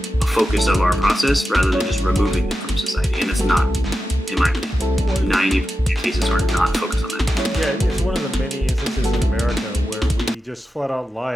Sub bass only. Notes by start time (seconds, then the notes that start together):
0.13 B1
0.48 A1
0.75 A1
1.02 E1
1.27 A1
1.55 A1
1.90 A1
2.16 G1
2.43 D1
2.69 G1
2.96 G1
3.31 G1
3.57 C2
3.84 G1
4.10 C2
4.37 C2
4.72 C2
4.98 B1
5.25 F#1
5.51 B1
5.78 B1
6.13 A1
6.39 A1
6.66 E1
6.92 A1
7.19 A1
7.55 A1
7.80 G1
8.07 D1
8.34 G1
8.60 G1
8.96 G1
9.22 C2
9.49 G1
9.75 C2
10.02 C2